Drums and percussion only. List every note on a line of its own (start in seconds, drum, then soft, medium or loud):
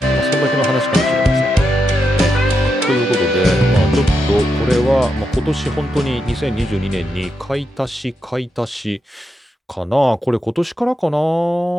0.02 ride medium
0.32 ride medium
0.64 ride medium
0.94 snare loud
0.94 ride medium
0.94 tambourine medium
1.26 kick medium
1.26 ride medium
1.57 kick loud
1.57 ride medium
1.89 ride medium
2.19 snare loud
2.19 ride medium
2.19 tambourine medium
2.50 ride medium
2.82 ride loud
3.13 ride medium
3.45 snare medium
3.45 tambourine loud
3.61 mid tom medium
3.76 mid tom medium
3.93 snare medium
4.07 kick loud
4.07 crash medium
4.39 closed hi-hat medium
4.70 snare medium
4.70 closed hi-hat medium
5.02 closed hi-hat medium
5.33 kick medium
5.33 closed hi-hat medium
5.65 closed hi-hat medium
5.97 snare medium
5.97 closed hi-hat medium
6.28 kick medium
6.28 closed hi-hat soft
6.60 kick medium
6.60 closed hi-hat medium
6.91 closed hi-hat soft
7.23 cross-stick medium
7.23 closed hi-hat medium
7.54 closed hi-hat medium
7.85 kick medium
7.85 closed hi-hat medium
8.16 closed hi-hat soft
8.49 snare soft
8.65 snare soft
8.79 mid tom medium
8.97 snare medium